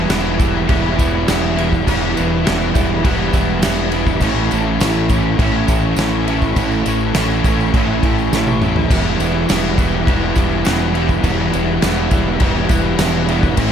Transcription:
Already playing: B3 E4
0.09 E1 E3 G3 B3 E4, snare, tambourine, crash
0.39 G3 B3 E4, kick, tambourine, crash
0.68 E1 E3 G3 B3 E4, kick, crash
0.98 E1 G3 B3 E4, kick, tambourine, crash
1.27 E1 E3 G3 B3 E4, snare, tambourine, crash
1.56 G3 B3 E4, crash
1.73 kick, tambourine
1.85 E1 E3 G3 B3 E4, kick, tambourine, crash
2.14 G3 B3 E4, tambourine, crash
2.18 E1
2.45 E1 E3 G3 B3 E4, snare, tambourine, crash
2.74 E1 G3 B3 E4, kick, tambourine, crash
3.04 E1 E3 G3 B3 E4, kick, crash
3.33 E1 G3 B3 E4, kick, tambourine, crash
3.62 E1 E3 G3 B3 E4, snare, tambourine, crash
3.92 G3 B3 E4, crash
4.07 kick, tambourine
4.20 A1 A2 E3 A3 C#4 E4, kick, tambourine, crash
4.51 A1 A3 C#4 E4, tambourine, crash
4.80 A1 E3 A3 C#4 E4, snare, tambourine, crash
5.09 C#4 E4, kick, tambourine, crash
5.13 A3
5.39 A1 A2 E3 A3 C#4 E4, kick, crash
5.68 A1 A3 C#4 E4, kick, tambourine, crash
5.96 A1 E3 A3 C#4 E4, snare, tambourine, crash
6.27 A3 C#4 E4, crash
6.42 kick, tambourine
6.56 A1 A2 E3 A3 C#4 E4, kick, tambourine, crash
6.72 tambourine
6.86 A1 A3 C#4 E4, tambourine, crash
7.00 tambourine
7.14 A1 E3 A3 C#4 E4, snare, tambourine, crash
7.30 tambourine
7.44 A1 A3 C#4 E4, kick, tambourine, crash
7.60 tambourine
7.74 A1 A2 E3 A3 C#4 E4, kick, tambourine, crash
8.03 A1 A3 C#4 E4, kick, crash
8.19 tambourine
8.32 A1 E3 A3 C#4 E4, snare, tambourine
8.47 high tom, tambourine
8.62 A3 C#4 E4, mid tom, tambourine
8.76 floor tom
8.91 E1 E3 G3 B3 E4, kick, tambourine, splash, crash
9.20 E1 G3 B3 E4, tambourine, crash
9.49 E1 E3 G3 B3 E4, snare, tambourine, crash
9.78 G3 B3 E4, kick, tambourine, crash
10.07 E1 E3 G3 B3 E4, kick, crash
10.35 E1 G3 B3 E4, kick, tambourine, crash
10.65 E1 E3 G3 B3 E4, snare, tambourine, crash
10.93 G3 B3 E4, crash
11.09 kick, tambourine
11.22 E1 E3 G3 B3 E4, kick, tambourine, crash
11.52 E1 G3 B3 E4, tambourine, crash
11.82 E1 E3 G3 B3 E4, snare, tambourine, crash
12.11 E1 G3 B3 E4, kick, tambourine, crash
12.39 E1 E3 G3 B3 E4, kick, crash
12.68 E1 G3 B3 E4, kick, tambourine, crash
12.98 E1 E3 G3 B3 E4, snare, tambourine, crash
13.27 G3 B3 E4, crash
13.43 kick, tambourine
13.56 A1 A2 E3 A3 C#4 E4, kick, tambourine, crash

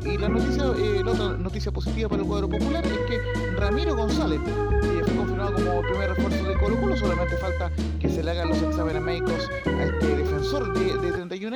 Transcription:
0.01 C2, open hi-hat
0.05 G#4
0.19 F4
0.27 F#3 A#3 C4 F#4
0.39 snare, closed hi-hat
0.63 open hi-hat
0.76 G#1, open hi-hat
1.13 snare, closed hi-hat
1.49 C2, open hi-hat
1.86 snare, closed hi-hat
2.11 C2 F3 B3 D#4
2.23 C#2, open hi-hat
2.53 C#5
2.60 snare, closed hi-hat
2.65 C#5
2.84 snare, ride
2.89 B4
2.98 G#1
3.26 B4
3.35 snare, closed hi-hat
3.59 G#4, kick
3.71 C#2, open hi-hat
4.09 F3 B3 D#4 F4, snare, closed hi-hat
4.33 F4, open hi-hat
4.45 G#1 G#4, snare, open hi-hat
4.70 G#4, kick
4.82 snare, closed hi-hat
5.07 F#3 A#3 C4 F#4, snare, ride
5.20 G#1
5.47 G#4
5.57 snare, closed hi-hat
5.83 B4
5.94 D#2 C5, open hi-hat
6.18 F#3 A#3 C4 C5, snare
6.31 D5, snare, closed hi-hat
6.55 C5, kick
6.67 C2 F#3 A#3 C4, open hi-hat
7.04 snare, closed hi-hat
7.29 open hi-hat
7.41 D#2, open hi-hat
7.78 snare, closed hi-hat
8.04 D#3 G3 C#4 F4
8.15 D#2, open hi-hat
8.44 D#4
8.52 snare, closed hi-hat
8.77 open hi-hat
8.89 A#1, open hi-hat
8.93 F#4
9.27 C#5, snare, closed hi-hat
9.51 A#1, open hi-hat
9.64 D#2 D#3 G3 C#4 F4 B4, open hi-hat
9.89 A#4
10.01 F#4, snare, closed hi-hat
10.25 G4, open hi-hat
10.38 A#1, open hi-hat
10.65 G4
10.75 snare, closed hi-hat
10.99 open hi-hat
11.12 G#1 G#4, open hi-hat

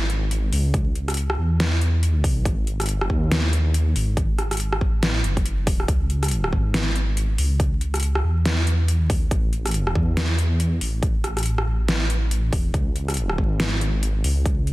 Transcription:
Already playing: G#1
0.10 closed hi-hat
0.31 closed hi-hat
0.53 C#2, open hi-hat
0.74 kick, closed hi-hat
0.95 closed hi-hat
1.08 cross-stick, closed hi-hat
1.10 closed hi-hat
1.14 closed hi-hat
1.17 closed hi-hat
1.30 cross-stick
1.38 E2
1.60 snare, closed hi-hat
1.81 closed hi-hat
2.03 closed hi-hat
2.24 kick, open hi-hat
2.45 G#1, kick, closed hi-hat
2.67 closed hi-hat
2.80 cross-stick, closed hi-hat
2.81 closed hi-hat
2.86 closed hi-hat
2.89 G1, closed hi-hat
3.01 cross-stick
3.10 D#2, kick
3.31 snare, closed hi-hat
3.53 closed hi-hat
3.74 closed hi-hat
3.96 G#1, open hi-hat
4.17 kick, closed hi-hat
4.39 cross-stick, closed hi-hat
4.51 cross-stick, closed hi-hat
4.57 closed hi-hat
4.60 closed hi-hat
4.73 cross-stick
4.81 A1, kick
5.03 snare, closed hi-hat
5.24 F#1, closed hi-hat
5.37 kick, closed hi-hat
5.46 closed hi-hat
5.67 kick, open hi-hat
5.80 cross-stick
5.88 C#2, kick, closed hi-hat
6.10 closed hi-hat
6.23 cross-stick, closed hi-hat
6.28 closed hi-hat
6.31 closed hi-hat
6.44 cross-stick
6.53 G#1, kick
6.74 snare, closed hi-hat
6.96 closed hi-hat
7.17 closed hi-hat
7.38 C#2, open hi-hat
7.60 kick, closed hi-hat
7.81 closed hi-hat
7.94 cross-stick, closed hi-hat
8.00 closed hi-hat
8.03 closed hi-hat
8.15 cross-stick
8.24 E2
8.45 snare, closed hi-hat
8.67 closed hi-hat
8.88 closed hi-hat
8.99 D#2
9.10 kick, open hi-hat
9.31 A1, kick, closed hi-hat
9.53 closed hi-hat
9.66 cross-stick, closed hi-hat
9.67 closed hi-hat
9.71 closed hi-hat
9.74 closed hi-hat
9.87 cross-stick
9.95 E2, kick
10.17 snare, closed hi-hat
10.38 closed hi-hat
10.60 closed hi-hat
10.81 A1, open hi-hat
11.03 kick, closed hi-hat
11.24 cross-stick, closed hi-hat
11.37 cross-stick, closed hi-hat
11.38 closed hi-hat
11.43 closed hi-hat
11.46 closed hi-hat
11.58 cross-stick
11.67 A1
11.88 snare, closed hi-hat
12.10 closed hi-hat
12.31 closed hi-hat
12.53 E1, kick, open hi-hat
12.74 C#2, kick, closed hi-hat
12.96 closed hi-hat
13.08 cross-stick, closed hi-hat
13.14 closed hi-hat
13.17 closed hi-hat
13.30 cross-stick
13.38 G#1, kick
13.60 snare, closed hi-hat
13.81 closed hi-hat
14.03 closed hi-hat
14.24 C#2, open hi-hat
14.46 kick, closed hi-hat
14.67 closed hi-hat

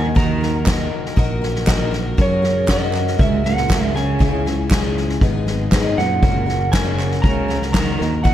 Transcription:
Already playing: D#2 D#3 F#3 A#3 D#4 F#4 A#4 D#5 G#5
0.15 D#3 A#3 D#4 F#4 A#4 A#5, kick, snare
0.41 D#4 F#4 A#4, snare
0.66 D#3 F#3 A#3 D#4 F#4 A#4 D#5, kick, snare, clap
1.05 snare
1.16 A#1 F#3 A#3 D#4 F#4 A#4 D#5, kick, snare
1.42 D#4 F#4 A#4, snare
1.55 snare
1.66 D#3 F#3 A#3 D#4 F#4 A#4 D#5, kick, snare, clap
1.91 D#4 F#4 A#4, snare
2.17 F#1 F#2 F#3 G#3 A#3 C#4 F#4 G#4 A#4 C#5, kick, snare
2.21 F#2 C#5
2.42 C#4 F#4 G#4, snare
2.66 F#3 G#3 A#3 C#4 F#4 G#4 A#4, kick, snare, clap
2.71 F#2 D#5
2.93 snare, clap
3.07 snare
3.18 C#2 G#2 G#3 A#3 C#4 F#4 G#4 A#4 C#5 E5, kick, snare
3.44 A#2 C#4 F#4 G#4 F#5, snare
3.57 snare
3.69 F#3 G#3 A#3 C#4 F#4 G#4 A#4 E5, kick, snare, clap
3.94 C#3 C#4 F#4 G#4 G#5, snare
4.19 C#2 C#3 G#3 C#4 E4 G#4 C#5 E5, kick, snare
4.46 C#4 E4 G#4, snare
4.71 C#3 G#3 C#4 E4 G#4 C#5 D#5, kick, snare, clap
4.97 snare
5.09 snare
5.21 G#1 G#2 G#3 B3 D#4 G#4 B4 D#5, kick, snare
5.46 G#3 B3 D#4 G#4, snare
5.71 G#2 D#3 G#3 B3 D#4 G#4 B4 C#5, kick, snare, clap
5.97 F#2 A#2 G#3 B3 D#4 G#4 F#5, snare
6.22 F#1 F#2 F#3 G#3 A#3 C#4 F#4 G#4 A#4 C#5, kick, snare
6.46 C#4 F#4 A#4, snare
6.72 C#3 F#3 G#3 A#3 C#4 F#4 G#4 A#4 E5 G#5, kick, snare, clap
6.98 snare, clap
7.11 snare
7.22 C#2 C#3 F#3 G#3 A#3 C#4 F#4 G#4 A#4 C#5 A#5, kick, snare
7.48 C#4 F#4 A#4, snare
7.62 snare
7.73 D#3 F#3 G#3 A#3 C#4 F#4 G#4 A#4 A#5, kick, snare, clap
7.98 D#2 D#3 F#3 A#3 D#4 F#4 A#4 D#5, snare
8.24 A#2 D#3 F#3 D#4 F#4 A#4 F#5, kick, snare

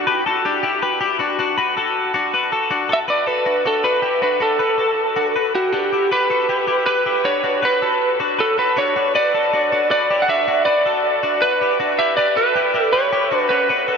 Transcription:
0.07 G4 B4
0.26 F#4 A4
0.45 D4 G4
0.63 E4 G4
0.82 G4 B4
1.01 E4 G4
1.19 D4 F#4
1.39 D4 F#4
1.58 F#4 B4
1.77 F#4 A4
2.14 D4 F#4
2.34 F#4 B4
2.52 F#4 A4
2.71 D4 F#4
2.89 F#4 A4
2.93 E5
3.08 F#4 B4 D5
3.27 F#4 A4 B4
3.46 D4 F#4
3.65 D4 F#4 A4
3.84 F#4 B4
4.02 E4 G4
4.22 D4 F#4 B4
4.40 D4 F#4 A4
4.59 F#4 B4
4.78 F#4 A4
5.16 D4 F#4
5.36 F#4 B4
5.55 E4 F#4 G4
5.72 D4 F#4 G4
5.92 E4 G4
6.11 G4 B4
6.30 F#4 A4
6.49 E4 G4
6.68 E4 G4
6.86 G4 B4
7.06 E4 G4
7.24 D4 F#4 C#5
7.44 D4 F#4
7.62 F#4 B4
7.82 F#4 A4
8.20 D4 F#4
8.39 F#4 A4 B4
8.58 F#4 A4 B4
8.77 D4 F#4 C#5
8.96 D4 F#4
9.15 F#4 B4 D5
9.34 F#4 A4
9.53 D4 F#4
9.72 D4 F#4
9.91 F#4 B4 D5
10.10 E4 G4
10.22 F#5
10.28 D4 F#4 E5
10.48 D4 F#4
10.65 F#4 B4 D5
10.86 F#4 A4
11.23 D4 F#4
11.42 F#4 B4
11.61 E4 G4
11.80 D4 F#4
11.99 E4 G4 E5
12.17 G4 B4 D5
12.37 F#4 A4 B4
12.56 E4 G4
12.74 E4 G4
12.83 A4
12.93 G4 B4 C#5
13.13 E4 G4
13.31 D4 F#4
13.39 B4
13.49 C#4 F#4 B4
13.69 F#4 B4
13.88 F#4 A4

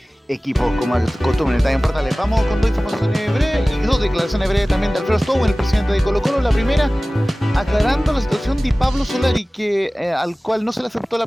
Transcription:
0.55 E1 D4 F#4 G4 B4, kick, closed hi-hat
0.82 closed hi-hat
0.94 E2
1.08 E2, snare, clap, closed hi-hat
1.20 E2 D4 F#4 G4 B4
1.34 kick, closed hi-hat
1.46 B1 D4 F#4 G4 A4
1.59 B1 A4 D5, kick, closed hi-hat
1.73 B4 E5
1.85 G1, kick, closed hi-hat
1.98 C#5 F#5
2.10 D5 G5, snare, clap, closed hi-hat
2.24 B1 B4 E5
2.37 A1 C#4 E4 G4 B4, kick, closed hi-hat
2.50 G#1
2.63 A1, kick, closed hi-hat
2.89 closed hi-hat
3.02 A2
3.15 A2, snare, clap, closed hi-hat
3.27 A2 C#4 E4 G4 A4
3.41 kick, closed hi-hat
3.53 B1 C#4 E4 G4 B4
3.66 G1 D4 F#4 A4 A#4, kick, closed hi-hat
3.73 B4
3.93 F#1, kick, closed hi-hat
4.18 snare, clap, closed hi-hat
4.31 A1
4.44 E1, closed hi-hat
4.57 D#1, kick
4.69 E1 D4 F#4 G4 B4, kick, closed hi-hat
4.96 closed hi-hat
5.09 E2
5.22 E2, snare, clap, closed hi-hat
5.34 E2 D4 F#4 G4 B4
5.48 kick, closed hi-hat
5.59 B1 D4 F#4 G4 B4
5.73 B1 D4 F#4 G4 B4, kick, closed hi-hat
5.99 G1, kick, closed hi-hat
6.25 snare, clap, closed hi-hat
6.38 B1
6.50 A1 C#4 E4 G4 B4, kick, closed hi-hat
6.64 G#1
6.77 A1, kick, closed hi-hat
7.03 closed hi-hat
7.15 A2
7.28 A2, snare, clap, closed hi-hat
7.41 A2 C#4 E4 G4 B4
7.55 kick, closed hi-hat
7.67 B1 C#4 E4 G4 B4
7.80 G1 D4 F#4 A4 B4, kick, closed hi-hat
8.06 F#1, kick, closed hi-hat
8.31 snare, clap, closed hi-hat
8.45 A1
8.57 E1, closed hi-hat
8.71 D#1, kick
8.83 E1, kick, crash
8.97 closed hi-hat
9.09 D4 F#4 G4 B4, closed hi-hat
9.22 E2, closed hi-hat

